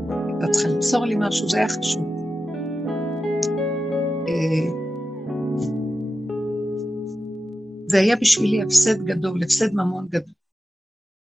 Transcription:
0.00 0.12 C#2 medium
0.00 0.08 E3 medium
0.00 0.11 A3 medium
0.00 0.10 B3 medium
0.00 0.11 C#4 medium
0.00 0.11 E4 medium
0.00 0.11 A4 medium
0.00 0.11 B4 medium
0.08 0.45 E3 loud
0.08 0.45 G#3 loud
0.08 0.46 B3 loud
0.08 0.46 C#4 loud
0.08 0.46 G#4 loud
0.47 1.49 G#4 medium
0.65 1.01 E3 medium
0.65 1.01 G#3 medium
0.65 1.02 B3 medium
0.65 1.02 C#4 medium
0.65 1.02 B4 medium
1.13 1.64 E3 medium
1.13 1.64 G#3 medium
1.13 1.64 B3 medium
1.13 1.65 C#4 medium
1.13 1.65 E4 medium
1.50 2.43 F#4 medium
1.82 2.53 E3 medium
1.82 2.54 G#3 medium
1.82 2.54 B3 medium
1.82 2.55 C#4 medium
1.82 2.55 G#4 medium
2.48 2.52 E4 medium
2.54 2.85 D4 medium
2.84 3.21 E3 medium
2.84 3.21 A3 medium
2.84 3.21 B3 medium
2.84 3.22 C#4 medium
2.84 3.22 G#4 loud
2.88 3.19 E4 loud
3.23 3.54 G#4 loud
3.40 3.76 E3 medium
3.40 3.76 A3 medium
3.40 3.77 B3 medium
3.40 3.77 C#4 medium
3.40 3.78 G#4 medium
3.58 3.88 C#5 loud
3.88 4.23 E3 medium
3.88 4.24 A3 medium
3.88 4.24 B3 medium
3.88 4.24 C#4 medium
3.88 4.25 G#4 medium
3.88 4.25 C#5 medium
4.26 5.24 B4 medium
4.57 5.08 D3 medium
4.57 5.08 A3 medium
4.57 5.09 B3 medium
4.57 5.09 C#4 medium
4.57 5.09 F#4 medium
5.26 5.53 D3 medium
5.26 5.53 A3 medium
5.26 5.54 B3 medium
5.26 5.54 C#4 medium
5.26 5.55 F#4 medium
5.61 8.33 B2 soft
5.61 8.34 A3 soft
5.61 8.34 D4 medium
6.29 8.43 G#4 medium
8.37 9.37 C#3 medium
8.37 9.37 G#3 soft
8.37 9.37 C#4 medium
8.37 10.07 F#4 medium

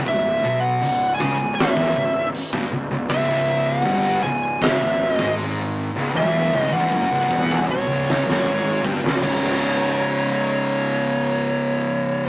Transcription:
0.05 0.41 C#1 medium
0.05 0.35 C#2 medium
0.05 0.65 E5 medium
0.05 kick medium
0.05 open hi-hat medium
0.43 0.78 B1 loud
0.43 0.80 B2 medium
0.60 1.14 F#5 medium
0.82 1.16 C#1 medium
0.82 1.12 C#2 medium
0.82 open hi-hat medium
1.15 1.52 G#5 medium
1.19 1.37 C#2 medium
1.19 1.37 C#3 loud
1.19 kick loud
1.38 1.73 C#1 medium
1.38 1.69 C#2 medium
1.55 2.28 E5 medium
1.55 open hi-hat medium
1.60 snare loud
1.76 1.94 E1 medium
1.76 1.94 E2 loud
1.76 kick loud
1.96 2.30 C#1 medium
1.96 2.25 C#2 medium
2.34 open hi-hat medium
2.53 2.70 G1 medium
2.53 2.70 G2 medium
2.53 kick loud
2.70 2.88 C#1 medium
2.70 2.90 C#2 medium
2.90 3.08 C#1 medium
2.90 3.09 C#2 medium
3.10 3.81 C#1 medium
3.10 3.84 C#2 loud
3.10 3.68 E5 medium
3.10 kick loud
3.10 open hi-hat medium
3.66 4.22 F#5 medium
3.85 4.21 G1 loud
3.85 4.22 G2 loud
3.85 kick loud
3.85 open hi-hat medium
4.22 4.58 C#1 medium
4.22 4.54 C#2 medium
4.22 4.62 G#5 medium
4.61 4.79 C#1 medium
4.61 4.79 C#2 loud
4.61 5.12 E5 medium
4.61 kick loud
4.61 snare loud
4.61 open hi-hat medium
4.80 5.16 C#1 medium
4.80 5.11 C#2 medium
5.12 5.34 D#5 medium
5.19 5.91 G#1 medium
5.19 5.94 G#2 medium
5.19 kick loud
5.38 open hi-hat medium
5.95 6.13 C#1 loud
5.95 6.13 C#2 medium
6.14 6.50 E1 medium
6.14 6.52 E2 loud
6.14 6.59 E5 loud
6.14 high tom medium
6.53 6.71 C#1 medium
6.53 6.71 C#2 medium
6.53 kick medium
6.59 6.75 D#5 loud
6.72 6.90 E1 medium
6.72 6.90 E2 medium
6.72 7.64 F#5 loud
6.72 kick medium
6.92 7.09 F#1 medium
6.92 7.09 F#2 loud
6.92 kick medium
7.10 7.28 C#1 medium
7.10 7.29 C#2 medium
7.30 7.66 E1 medium
7.30 7.67 E2 loud
7.30 kick medium
7.51 mid tom medium
7.69 7.86 B1 medium
7.69 7.87 B2 loud
7.69 8.81 C#5 medium
7.69 kick medium
7.87 8.23 C#1 medium
7.87 8.25 C#2 loud
8.10 snare medium
8.25 8.43 F#1 medium
8.25 8.44 F#2 medium
8.30 snare medium
8.44 8.82 G#1 medium
8.44 8.82 G#2 loud
8.44 kick medium
8.83 9.02 G1 medium
8.83 9.01 G2 loud
8.83 kick loud
9.02 9.21 C#1 loud
9.02 9.19 C#2 medium
9.06 snare medium
9.20 12.28 C#1 medium
9.20 12.28 C#2 medium
9.20 12.28 G#2 medium
9.20 12.28 C#5 medium
9.20 kick loud
9.20 crash medium
9.24 12.28 C#3 loud

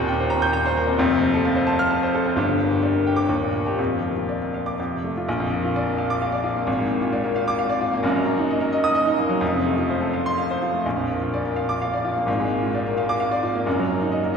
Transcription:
0.00 0.94 D#1 medium
0.00 0.94 D#2 loud
0.00 1.00 A#2 medium
0.00 0.88 C4 medium
0.00 0.14 A#4 medium
0.08 0.25 G5 medium
0.20 0.37 C5 medium
0.30 0.48 A#5 medium
0.42 0.60 G6 loud
0.53 0.71 A#5 medium
0.65 0.83 C5 medium
0.77 0.95 A#4 medium
0.88 0.99 C4 medium
0.98 2.32 F1 loud
0.98 2.32 F2 loud
1.11 1.28 C3 medium
1.22 1.40 C4 medium
1.34 1.51 A4 medium
1.45 1.63 F5 medium
1.56 1.74 C5 medium
1.67 1.85 A5 medium
1.79 1.97 F6 loud
1.91 2.09 A5 medium
2.03 2.20 C5 medium
2.15 2.32 A4 medium
2.26 2.36 C4 medium
2.36 3.26 G1 medium
2.36 3.26 G2 medium
2.50 2.66 D3 medium
2.60 2.78 A#3 medium
2.71 2.89 G4 medium
2.83 3.01 D5 medium
2.95 3.12 A#4 medium
3.07 3.25 G5 medium
3.16 3.28 D6 medium
3.29 3.77 D#2 medium
3.42 3.61 A#2 medium
3.54 3.73 A#3 medium
3.66 3.79 G4 medium
3.78 4.75 F1 medium
3.78 4.75 F2 medium
3.92 4.11 F3 medium
4.05 4.24 A#3 soft
4.16 4.36 F4 soft
4.29 4.48 D5 medium
4.42 4.61 A#4 soft
4.54 4.73 F5 medium
4.66 4.78 D6 medium
4.80 5.27 F2 medium
4.92 5.11 C3 medium
5.04 5.23 A3 medium
5.17 5.28 F4 medium
5.28 6.64 A#1 medium
5.40 5.58 F2 medium
5.52 5.70 A#3 medium
5.64 5.82 F4 medium
5.76 5.94 D5 medium
5.87 6.05 A#4 medium
5.98 6.16 F5 medium
6.10 6.28 D6 loud
6.22 6.40 F5 medium
6.32 6.51 D5 medium
6.43 6.62 F4 medium
6.56 6.68 A#3 medium
6.67 7.99 G#1 medium
6.79 6.97 G#2 medium
6.91 7.09 A#3 medium
7.02 7.20 F4 medium
7.13 7.31 D5 medium
7.24 7.42 A#4 medium
7.36 7.54 F5 medium
7.48 7.65 D6 loud
7.59 7.76 F5 medium
7.69 7.87 D5 medium
7.81 7.99 F4 medium
7.93 8.04 A#3 medium
8.03 9.37 F#1 medium
8.03 9.38 F#2 loud
8.15 8.33 F#3 medium
8.26 8.44 A#3 medium
8.38 8.56 D#4 medium
8.51 8.68 D#5 medium
8.61 8.78 A#4 medium
8.73 8.90 D#5 medium
8.84 9.02 D#6 loud
8.95 9.13 D#5 medium
9.06 9.25 D#4 medium
9.17 9.36 A#3 medium
9.29 9.41 F#3 medium
9.40 10.80 F1 medium
9.40 10.81 F2 medium
9.54 9.73 C3 medium
9.66 9.85 A3 medium
9.78 9.97 F4 medium
9.90 10.09 C5 medium
10.01 10.20 A4 medium
10.13 10.32 F5 medium
10.26 10.45 C6 loud
10.38 10.56 F5 medium
10.50 10.69 C5 medium
10.62 10.81 F4 medium
10.74 10.85 A3 medium
10.86 12.24 A#1 medium
10.96 11.16 F2 medium
11.09 11.28 A#3 medium
11.22 11.40 F4 medium
11.34 11.52 D5 medium
11.45 11.64 A#4 medium
11.56 11.75 F5 medium
11.69 11.88 D6 medium
11.82 12.00 F5 medium
11.94 12.12 D5 medium
12.05 12.23 F4 medium
12.17 12.28 A#3 medium
12.26 13.61 G#1 medium
12.26 13.62 G#2 medium
12.40 12.58 G#3 medium
12.51 12.70 A#3 medium
12.62 12.81 F4 medium
12.75 12.93 D5 medium
12.87 13.04 A#4 medium
12.97 13.16 F5 medium
13.09 13.27 D6 loud
13.20 13.38 F5 medium
13.31 13.50 D5 medium
13.43 13.61 F4 medium
13.55 13.66 A#3 medium
13.66 14.37 F#1 medium
13.66 14.37 F#2 medium
13.79 13.96 F#3 medium
13.90 14.07 A#3 medium
14.01 14.19 D#4 medium
14.12 14.30 D#5 medium
14.23 14.37 A#4 medium

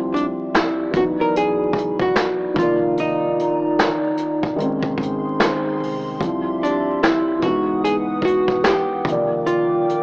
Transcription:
0.00 0.32 D2 loud
0.00 0.94 F3 medium
0.00 0.94 G3 medium
0.00 0.95 C4 medium
0.00 0.96 E4 medium
0.00 0.93 G4 medium
0.00 2.54 D5 medium
0.00 0.93 E5 medium
0.00 0.91 C6 medium
0.14 0.25 D4 medium
0.14 closed hi-hat medium
0.55 0.96 E4 medium
0.55 finger snap medium
0.55 snare medium
0.55 closed hi-hat medium
0.91 1.71 C#2 medium
0.91 2.51 E3 medium
0.91 2.52 F#3 medium
0.91 6.17 D#4 medium
0.91 2.54 F#4 medium
0.91 2.54 B5 medium
0.91 kick loud
0.91 closed hi-hat medium
0.96 2.54 B3 medium
0.96 2.55 D#4 medium
0.96 1.03 F#4 medium
1.21 1.36 A#4 medium
1.36 1.96 G#4 loud
1.36 closed hi-hat medium
1.73 2.11 C#2 medium
1.73 kick medium
1.78 closed hi-hat medium
1.99 2.53 F#4 medium
1.99 kick medium
2.16 finger snap medium
2.16 snare medium
2.16 closed hi-hat medium
2.54 3.33 C2 loud
2.54 4.54 D#3 medium
2.54 4.55 F3 medium
2.54 4.57 F4 medium
2.54 4.57 D5 medium
2.54 4.57 A#5 medium
2.54 kick loud
2.59 4.56 A#3 medium
2.59 2.99 F4 medium
2.59 4.58 D5 medium
2.59 closed hi-hat medium
2.97 5.37 D#4 medium
2.97 closed hi-hat medium
3.39 closed hi-hat medium
3.79 finger snap medium
3.79 snare loud
3.79 closed hi-hat medium
4.17 closed hi-hat medium
4.43 kick loud
4.56 4.96 A#1 loud
4.56 6.16 D#3 medium
4.56 6.18 G#3 medium
4.56 6.19 G#4 medium
4.56 6.19 C5 medium
4.56 7.39 C6 medium
4.56 closed hi-hat medium
4.62 6.19 C4 medium
4.62 6.20 C#4 medium
4.83 kick medium
4.98 5.36 G#1 medium
4.98 kick medium
5.03 closed hi-hat medium
5.40 finger snap medium
5.40 snare loud
5.40 closed hi-hat medium
5.80 6.17 C2 medium
5.80 open hi-hat soft
6.20 6.81 D2 loud
6.20 7.42 F3 medium
6.20 7.43 G3 medium
6.20 7.44 C4 medium
6.20 7.42 G4 medium
6.20 7.42 E5 medium
6.20 kick loud
6.20 closed hi-hat medium
6.24 7.44 E4 medium
6.63 7.03 D4 medium
6.63 closed hi-hat medium
7.03 7.44 E4 loud
7.03 finger snap medium
7.03 snare loud
7.03 closed hi-hat medium
7.39 8.20 C#2 medium
7.39 9.00 E3 medium
7.39 9.01 G#3 medium
7.39 7.84 F#4 medium
7.39 9.03 B4 medium
7.39 9.03 F#5 medium
7.39 9.03 D#6 medium
7.39 kick loud
7.39 closed hi-hat medium
7.45 9.02 B3 medium
7.45 9.04 D#4 medium
7.84 7.95 G#4 loud
7.84 closed hi-hat medium
8.22 8.60 C#2 medium
8.22 8.66 F#4 loud
8.22 kick medium
8.27 closed hi-hat medium
8.48 kick medium
8.64 9.42 G4 loud
8.64 finger snap medium
8.64 snare loud
8.64 closed hi-hat medium
9.04 9.82 C2 loud
9.04 9.12 D3 medium
9.04 10.03 F3 medium
9.04 10.03 A#4 medium
9.04 10.03 D5 medium
9.04 10.03 G5 medium
9.04 10.03 D6 medium
9.04 kick loud
9.08 10.03 D#3 medium
9.08 10.03 A#3 medium
9.08 10.03 D5 medium
9.08 closed hi-hat medium
9.46 10.03 F4 loud
9.46 closed hi-hat medium
9.89 closed hi-hat medium

